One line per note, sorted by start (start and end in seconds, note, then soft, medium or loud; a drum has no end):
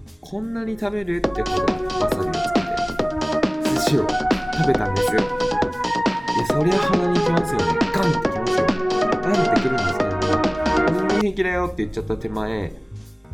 1.24 1.33 C#5 medium
1.24 kick loud
1.24 closed hi-hat medium
1.35 1.44 F#4 medium
1.35 closed hi-hat soft
1.46 1.53 F#1 medium
1.46 1.55 F#4 medium
1.46 open hi-hat loud
1.57 1.64 F#1 medium
1.57 1.66 C#5 medium
1.57 closed hi-hat medium
1.68 1.77 F#4 medium
1.68 kick loud
1.68 snare loud
1.68 closed hi-hat soft
1.79 1.88 F#4 medium
1.79 closed hi-hat soft
1.90 1.97 F#1 medium
1.90 1.99 F#4 medium
1.90 open hi-hat medium
2.01 2.08 F#1 medium
2.01 2.10 D#5 medium
2.01 closed hi-hat medium
2.12 2.21 F#4 medium
2.12 kick loud
2.12 closed hi-hat medium
2.23 2.32 F#4 medium
2.23 closed hi-hat soft
2.34 2.40 F#1 medium
2.34 2.91 F5 loud
2.34 open hi-hat loud
2.44 2.51 F#1 medium
2.44 closed hi-hat soft
2.55 kick loud
2.55 snare loud
2.55 closed hi-hat medium
2.66 closed hi-hat soft
2.77 2.84 F#1 medium
2.77 open hi-hat medium
2.88 2.95 F#1 medium
2.88 closed hi-hat medium
2.99 3.08 D#5 medium
2.99 kick loud
2.99 closed hi-hat medium
3.10 3.19 D#4 medium
3.10 closed hi-hat soft
3.21 3.28 D#2 medium
3.21 3.30 D#4 medium
3.21 open hi-hat loud
3.32 3.39 D#2 medium
3.32 3.41 D#5 medium
3.32 closed hi-hat soft
3.43 3.52 D#4 medium
3.43 kick loud
3.43 snare loud
3.43 closed hi-hat soft
3.54 3.63 D#4 medium
3.54 closed hi-hat soft
3.65 3.72 D#2 medium
3.65 3.74 D#4 medium
3.65 snare medium
3.65 open hi-hat medium
3.76 3.83 D#2 medium
3.76 3.85 F5 medium
3.76 closed hi-hat medium
3.87 3.96 D#4 medium
3.87 kick loud
3.87 closed hi-hat medium
3.98 4.07 D#4 medium
3.98 closed hi-hat soft
4.09 4.16 D#2 medium
4.09 4.66 F#5 medium
4.09 kick medium
4.09 open hi-hat loud
4.20 4.26 D#2 medium
4.20 closed hi-hat soft
4.31 kick loud
4.31 snare loud
4.31 closed hi-hat soft
4.42 closed hi-hat soft
4.53 4.59 D#2 medium
4.53 open hi-hat medium
4.63 4.70 D#2 medium
4.63 closed hi-hat soft
4.74 4.83 F#5 loud
4.74 kick loud
4.74 closed hi-hat soft
4.85 4.94 B4 medium
4.85 closed hi-hat soft
4.96 5.03 B1 medium
4.96 5.05 B4 medium
4.96 open hi-hat loud
5.07 5.14 B1 medium
5.07 5.16 F#5 medium
5.07 closed hi-hat soft
5.18 5.27 B4 medium
5.18 kick loud
5.18 snare loud
5.18 closed hi-hat soft
5.29 5.38 B4 medium
5.29 closed hi-hat soft
5.40 5.47 B1 medium
5.40 5.49 B4 medium
5.40 open hi-hat medium
5.51 5.58 B1 medium
5.51 5.60 G#5 medium
5.51 closed hi-hat soft
5.62 5.71 B4 medium
5.62 kick loud
5.62 closed hi-hat soft
5.73 5.82 B4 medium
5.73 closed hi-hat soft
5.84 5.91 B1 medium
5.84 6.41 A#5 medium
5.84 open hi-hat loud
5.95 6.02 B1 medium
5.95 closed hi-hat soft
6.06 kick loud
6.06 snare loud
6.06 closed hi-hat soft
6.17 closed hi-hat soft
6.28 6.35 B1 medium
6.28 open hi-hat medium
6.39 6.45 B1 medium
6.39 closed hi-hat soft
6.49 6.58 D#5 loud
6.49 kick loud
6.49 closed hi-hat soft
6.60 6.69 G#4 medium
6.60 closed hi-hat soft
6.71 6.78 G#1 medium
6.71 6.80 G#4 medium
6.71 open hi-hat loud
6.82 6.89 G#1 medium
6.82 6.91 C#5 medium
6.82 closed hi-hat soft
6.93 7.02 G#4 medium
6.93 kick loud
6.93 snare loud
6.93 closed hi-hat soft
7.04 7.13 G#4 medium
7.04 closed hi-hat soft
7.15 7.22 G#1 loud
7.15 7.24 G#4 medium
7.15 snare medium
7.15 open hi-hat medium
7.26 7.33 G#1 medium
7.26 7.35 B4 medium
7.26 closed hi-hat soft
7.37 7.46 G#4 medium
7.37 kick loud
7.37 closed hi-hat soft
7.48 7.57 G#4 medium
7.48 closed hi-hat soft
7.59 7.66 G#1 medium
7.59 8.16 A#4 loud
7.59 kick medium
7.59 open hi-hat loud
7.70 7.77 G#1 medium
7.70 closed hi-hat soft
7.81 kick loud
7.81 snare loud
7.81 closed hi-hat soft
7.92 closed hi-hat soft
8.03 8.10 G#1 medium
8.03 open hi-hat medium
8.14 8.21 G#1 medium
8.14 closed hi-hat soft
8.25 9.98 G#3 medium
8.25 9.98 A#3 medium
8.25 9.98 F#4 medium
8.25 8.34 C#5 loud
8.25 kick loud
8.25 closed hi-hat soft
8.36 8.44 F#4 medium
8.36 closed hi-hat soft
8.47 8.53 F#1 medium
8.47 8.55 F#4 medium
8.47 open hi-hat loud
8.58 8.64 F#1 medium
8.58 8.66 C#5 medium
8.58 closed hi-hat soft
8.68 8.77 F#4 medium
8.68 kick loud
8.68 snare loud
8.68 closed hi-hat soft
8.79 8.88 F#4 medium
8.79 closed hi-hat soft
8.90 8.97 F#1 medium
8.90 8.99 F#4 medium
8.90 open hi-hat medium
9.01 9.08 F#1 medium
9.01 9.10 D#5 medium
9.01 closed hi-hat soft
9.12 9.21 F#4 medium
9.12 kick loud
9.12 closed hi-hat soft
9.23 9.32 F#4 medium
9.23 closed hi-hat soft
9.34 9.41 F#1 medium
9.34 9.91 F5 loud
9.34 open hi-hat loud
9.45 9.52 F#1 medium
9.45 closed hi-hat soft
9.56 kick loud
9.56 snare loud
9.56 closed hi-hat soft
9.67 closed hi-hat soft
9.78 9.85 F#1 medium
9.78 open hi-hat medium
9.89 9.96 F#1 medium
9.89 closed hi-hat soft
10.00 11.21 D#3 medium
10.00 11.21 D#4 medium
10.00 11.21 F#4 medium
10.00 11.21 A#4 medium
10.00 10.09 D#5 loud
10.00 kick loud
10.00 closed hi-hat soft
10.11 10.20 D#4 medium
10.11 closed hi-hat soft
10.22 10.29 D#2 medium
10.22 10.31 D#4 medium
10.22 open hi-hat loud
10.33 10.40 D#2 medium
10.33 10.42 D#5 medium
10.33 closed hi-hat medium
10.44 10.53 D#4 medium
10.44 kick loud
10.44 snare loud
10.44 closed hi-hat soft
10.55 10.63 D#4 medium
10.55 closed hi-hat soft
10.66 10.72 D#2 medium
10.66 10.74 D#4 medium
10.66 snare medium
10.66 open hi-hat medium
10.76 10.83 D#2 medium
10.76 10.85 F5 loud
10.76 closed hi-hat medium
10.88 10.96 D#4 medium
10.88 kick loud
10.88 closed hi-hat medium
10.98 11.07 D#4 medium
10.98 closed hi-hat soft
11.09 11.16 D#2 medium
11.09 11.21 F#5 loud
11.09 kick medium
11.09 open hi-hat loud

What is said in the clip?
こんなに食べるってほどわさびをつけて、寿司を食べたんです。いや、そりゃ鼻にきますよね。ガンってきますよ。ガンってくるんですけれども、全然平気だよって言っちゃった手前、